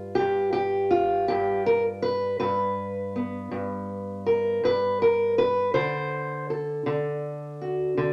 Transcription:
0.00 0.18 G2 medium
0.00 1.31 G3 soft
0.00 0.89 F4 loud
0.15 0.51 G4 medium
0.19 1.26 G2 medium
0.53 1.27 G4 medium
0.91 2.03 F4 medium
1.28 2.39 G2 medium
1.28 1.66 G4 medium
1.66 1.82 A#4 medium
2.02 2.38 B4 loud
2.40 3.50 G2 medium
2.40 3.98 B4 medium
3.16 5.70 B3 soft
3.51 4.62 G2 medium
4.26 4.64 A#4 medium
4.63 5.70 G2 medium
4.63 5.01 B4 medium
5.02 5.38 A#4 medium
5.38 5.74 B4 loud
5.74 6.86 D3 medium
5.74 6.48 C5 medium
6.50 8.12 A4 soft
6.86 7.97 D3 medium
7.61 8.12 F#4 soft
7.97 8.12 D3 medium

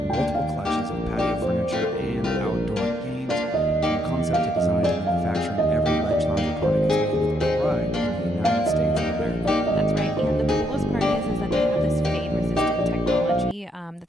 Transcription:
0.00 0.39 D2 medium
0.00 0.13 D5 medium
0.10 0.24 A#3 soft
0.10 0.37 G5 medium
0.14 0.25 D4 soft
0.14 0.25 F4 soft
0.34 0.56 D#2 medium
0.34 0.91 F5 medium
0.65 0.77 A#3 soft
0.65 0.77 D#4 soft
0.65 0.77 G4 medium
0.89 1.45 A#1 medium
0.89 1.16 A#4 soft
1.17 1.30 A#3 soft
1.17 1.30 D#4 soft
1.17 1.30 G4 medium
1.17 1.41 D5 medium
1.42 1.62 F2 medium
1.42 1.80 C5 medium
1.72 1.83 A3 soft
1.72 1.83 C4 soft
1.72 1.83 F4 medium
1.81 1.95 A4 medium
1.93 2.50 C2 medium
1.93 2.32 A#4 medium
2.24 2.35 A3 soft
2.24 2.35 C4 soft
2.24 2.35 F4 medium
2.35 2.40 C5 medium
2.45 2.67 A#1 medium
2.45 3.24 A#4 medium
2.76 2.88 A#3 medium
2.76 2.88 D4 medium
2.76 2.88 F4 medium
3.29 3.41 A#3 medium
3.29 3.41 D4 soft
3.29 3.41 F4 medium
3.29 3.52 D5 medium
3.54 3.88 D#2 medium
3.54 4.36 D#5 medium
3.82 3.93 A#3 medium
3.82 3.93 D#4 soft
3.82 3.93 G4 medium
4.06 4.39 E2 medium
4.33 4.45 A#3 medium
4.33 4.45 D#4 soft
4.33 4.45 G4 soft
4.33 4.55 F5 medium
4.56 4.91 F2 medium
4.56 4.82 D#5 medium
4.83 4.95 C4 medium
4.83 4.95 F4 medium
4.83 4.95 G#4 medium
4.83 4.89 D5 medium
5.07 5.41 F2 medium
5.07 5.60 F5 medium
5.35 5.46 C4 medium
5.35 5.46 F4 soft
5.35 5.46 G#4 medium
5.58 5.93 D#2 medium
5.58 6.01 D#5 loud
5.86 5.97 A#3 soft
5.86 5.97 D#4 medium
5.86 5.97 G4 medium
6.02 6.10 D#5 medium
6.11 6.44 D#2 medium
6.11 6.59 D5 medium
6.37 6.48 A#3 medium
6.37 6.49 D#4 medium
6.37 6.49 G4 soft
6.62 6.96 G#1 medium
6.62 7.11 C5 medium
6.90 7.01 C4 medium
6.90 7.01 D#4 soft
6.90 7.01 G#4 medium
7.13 7.48 D#2 medium
7.13 7.40 G#4 medium
7.40 7.52 C4 soft
7.40 7.53 D#4 medium
7.40 7.52 G#4 soft
7.40 7.67 C5 medium
7.64 8.00 A#1 medium
7.64 8.47 D5 medium
7.94 8.05 A#3 medium
7.94 8.05 D4 soft
7.94 8.05 F4 medium
8.18 8.52 F2 medium
8.44 8.56 A#3 medium
8.44 8.56 D4 medium
8.44 8.57 F4 medium
8.44 8.67 F5 medium
8.66 9.02 D#2 medium
8.66 8.93 D#5 medium
8.94 9.07 A#3 medium
8.94 9.07 D#4 medium
8.94 9.07 G4 medium
8.94 9.17 D#5 medium
9.19 9.53 A#1 medium
9.19 9.25 A#4 medium
9.45 9.58 A#3 medium
9.45 9.58 D#4 medium
9.45 9.58 G4 medium
9.45 9.70 D5 medium
9.67 10.03 G#1 loud
9.67 10.21 D#5 medium
9.97 10.08 C4 medium
9.97 10.08 D#4 medium
9.97 10.08 G#4 medium
10.17 11.19 C5 medium
10.22 10.55 D2 medium
10.49 10.59 C4 soft
10.49 10.60 D#4 medium
10.49 10.60 G#4 medium
10.73 11.07 G1 medium
11.01 11.12 A#3 medium
11.01 11.12 D4 medium
11.01 11.12 G4 medium
11.24 11.58 A#1 medium
11.51 11.63 A#3 medium
11.51 11.63 D4 soft
11.51 11.63 F4 medium
11.51 11.76 C5 medium
11.76 12.10 D#2 medium
11.76 12.52 D5 medium
12.05 12.15 A#3 medium
12.05 12.15 D#4 medium
12.05 12.15 G4 medium
12.27 12.61 A#1 medium
12.56 12.67 A#3 medium
12.56 12.67 D#4 medium
12.56 12.67 G4 medium
12.56 12.78 D#5 medium
12.78 13.12 A#1 medium
12.78 12.85 D5 medium
13.06 13.18 A#3 soft
13.06 13.18 D4 medium
13.06 13.18 F4 medium
13.06 13.31 C5 medium
13.29 13.51 B1 medium
13.29 13.51 F5 medium

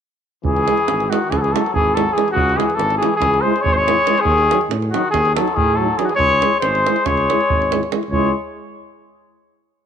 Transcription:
0.44 0.68 C#2 medium
0.44 1.12 E3 medium
0.44 1.12 G#4 medium
0.44 davul low medium
0.57 davul high soft
0.68 0.76 G#3 medium
0.68 0.77 E4 soft
0.68 davul high medium
0.78 davul high soft
0.87 1.11 G#1 medium
0.87 davul high medium
1.00 davul high soft
1.10 1.32 D#3 medium
1.10 1.18 G#3 medium
1.10 1.20 E4 medium
1.10 1.32 F#4 medium
1.10 davul high medium
1.30 1.54 C#2 medium
1.30 1.40 E3 medium
1.30 1.39 G#4 medium
1.30 davul high medium
1.30 davul low soft
1.37 1.45 F#3 medium
1.37 1.43 A4 medium
1.41 1.59 E3 medium
1.41 1.54 G#4 medium
1.41 davul high soft
1.52 1.62 G#3 medium
1.52 1.63 E4 medium
1.52 1.72 A4 medium
1.52 davul high medium
1.57 1.75 F#3 medium
1.66 davul high soft
1.73 2.07 G#1 medium
1.73 1.98 E3 medium
1.73 1.96 G#4 medium
1.73 davul low medium
1.94 2.15 F#3 medium
1.94 2.04 G#3 medium
1.94 2.03 E4 medium
1.94 2.14 A4 medium
1.94 davul high medium
2.13 2.32 E3 medium
2.13 2.24 G#3 medium
2.13 2.21 E4 soft
2.13 2.31 G#4 medium
2.18 davul high medium
2.28 2.58 F#4 loud
2.28 davul high soft
2.33 2.58 C#2 medium
2.33 2.55 C#3 medium
2.33 davul low medium
2.49 davul high soft
2.54 2.74 E3 medium
2.54 2.66 G#3 medium
2.54 2.76 G#4 medium
2.58 2.66 E4 soft
2.58 davul high medium
2.70 davul high soft
2.74 3.01 G#1 medium
2.74 2.98 E3 medium
2.74 2.97 A4 medium
2.79 davul high medium
2.90 davul high soft
2.98 3.18 E3 medium
2.98 3.15 G#4 medium
3.02 3.11 G#3 medium
3.02 3.10 E4 medium
3.02 davul high medium
3.16 3.43 E3 medium
3.16 3.43 G#4 medium
3.20 3.45 C#2 medium
3.20 davul high medium
3.20 davul low medium
3.34 davul high soft
3.41 3.63 G#3 medium
3.41 3.53 E4 medium
3.41 3.63 C5 medium
3.46 3.54 G#3 medium
3.56 davul high soft
3.62 3.97 G#1 medium
3.62 3.72 G#3 medium
3.62 3.75 C#5 loud
3.66 davul low medium
3.72 3.75 G#3 medium
3.72 4.24 G#3 medium
3.72 3.78 C5 medium
3.77 4.22 C#5 loud
3.88 3.95 G#3 medium
3.88 3.96 E4 medium
3.88 davul high medium
4.07 4.16 G#3 medium
4.07 4.15 E4 medium
4.07 davul high medium
4.18 4.62 G#4 loud
4.18 davul high soft
4.22 4.49 D#2 loud
4.22 4.62 D#3 loud
4.22 davul low medium
4.38 davul high soft
4.51 4.59 F#3 medium
4.51 4.59 D#4 medium
4.51 davul high medium
4.61 davul high soft
4.69 4.93 A2 medium
4.69 davul high medium
4.82 davul high soft
4.91 5.11 D#3 medium
4.91 5.10 F#4 medium
4.91 davul high medium
4.95 5.02 F#3 medium
4.95 5.03 D#4 medium
5.10 5.37 D#2 medium
5.10 5.34 D#3 medium
5.10 5.34 G#4 medium
5.10 davul high medium
5.10 davul low medium
5.25 davul high soft
5.35 5.56 F#3 medium
5.35 5.47 F#3 medium
5.35 5.58 A4 medium
5.35 davul high medium
5.40 5.47 D#4 medium
5.48 davul high soft
5.54 5.91 A2 medium
5.54 5.79 D#3 medium
5.54 5.78 G#4 medium
5.54 davul low medium
5.76 5.99 F#3 medium
5.76 5.87 F#3 medium
5.76 5.99 A4 medium
5.82 5.90 D#4 medium
5.97 6.05 E3 soft
5.97 6.07 F#3 medium
5.97 6.09 D#4 medium
5.97 6.06 G#4 medium
5.97 davul high medium
6.05 6.15 E3 medium
6.05 6.09 F#4 medium
6.05 6.15 G#4 medium
6.09 davul high soft
6.15 6.42 C#2 medium
6.15 6.58 G#3 medium
6.15 6.58 C#5 loud
6.15 davul low medium
6.30 davul high soft
6.42 6.50 G#3 medium
6.42 6.52 E4 soft
6.42 davul high medium
6.53 davul high soft
6.60 6.86 G#1 medium
6.60 7.05 G#3 medium
6.60 7.07 C5 medium
6.60 davul high medium
6.75 davul high soft
6.86 6.95 G#3 medium
6.86 6.97 E4 medium
6.86 davul high medium
6.96 davul high soft
7.05 7.31 C#2 medium
7.05 7.91 G#3 medium
7.05 7.91 C#5 medium
7.05 davul high medium
7.05 davul low medium
7.17 davul high soft
7.30 7.39 G#3 medium
7.30 7.39 E4 medium
7.30 davul high medium
7.41 davul high soft
7.50 7.83 G#1 medium
7.50 davul low medium
7.62 davul high soft
7.72 7.80 G#3 soft
7.72 7.81 E4 soft
7.72 davul high medium
7.83 davul high soft
7.91 7.99 G#3 soft
7.91 8.01 E4 soft
7.91 davul high medium
8.03 davul high soft
8.09 8.32 C#2 medium
8.09 8.33 G#3 medium
8.09 8.34 E4 medium
8.09 8.32 C#5 medium
8.09 davul low medium

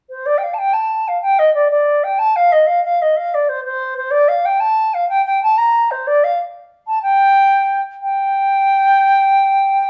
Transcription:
0.10 0.28 C5 medium
0.26 0.39 D5 medium
0.38 0.45 G5 soft
0.43 0.55 F5 medium
0.54 0.60 A5 medium
0.58 0.75 G5 medium
0.73 1.10 A5 medium
1.08 1.21 F5 medium
1.22 1.40 G5 loud
1.39 1.54 D#5 medium
1.54 1.68 D5 medium
1.71 2.05 D5 medium
2.04 2.20 G5 medium
2.19 2.38 A5 loud
2.36 2.54 F5 medium
2.52 2.68 D#5 medium
2.67 2.83 F5 medium
2.84 3.03 F5 medium
3.02 3.18 D#5 medium
3.17 3.36 F5 medium
3.34 3.50 D5 medium
3.49 3.64 C5 medium
3.65 3.94 C5 medium
3.97 4.12 C5 medium
4.11 4.30 D5 loud
4.28 4.47 F5 medium
4.45 4.62 G5 medium
4.60 4.96 A5 medium
4.94 5.08 F5 medium
5.09 5.25 G5 loud
5.26 5.41 G5 medium
5.43 5.59 A5 loud
5.58 5.93 A#5 medium
5.91 6.09 C5 medium
6.07 6.25 D5 loud
6.24 6.39 F5 medium
6.88 7.02 A5 medium
7.02 7.81 G5 loud
8.02 9.89 G5 loud

